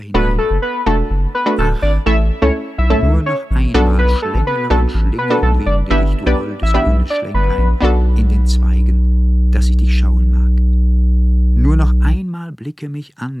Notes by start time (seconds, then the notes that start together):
0.14 D1 A3 D4 F#4 A4 B4
0.38 A4
0.51 F#1
0.62 B4
0.86 E1 A3 D4 F#4 A4
1.10 F#1
1.35 B4
1.46 A3 D4 F#4 B4
1.58 D1 A4
1.82 G#1 D5
2.06 A1 A3 C#4 E4 A4 E5
2.42 C#2 A3 C#4 E4 A4 C#5
2.78 B1 E5
2.90 A3 C#4 E4 A4
3.03 C#2
3.26 C#5
3.51 A1
3.74 B1 B3 D4 F#4 A4
3.99 B4
4.22 A4
4.35 A1
4.47 B4
4.70 B1 B3 D4 F#4 A4
4.94 A1
5.18 B4
5.30 B3 D4 F#4 A4
5.42 B1 A4
5.66 F#1 D5
5.90 G1 B3 D4 G4 B4 E5
6.26 B1 B3 D4 G4 B4 D5
6.62 A1 E5
6.74 B3 D4 G4 B4
6.86 B1
7.10 D5
7.34 G1 B4
7.58 A#1
7.80 B1 B3 D4 F#4
7.85 A4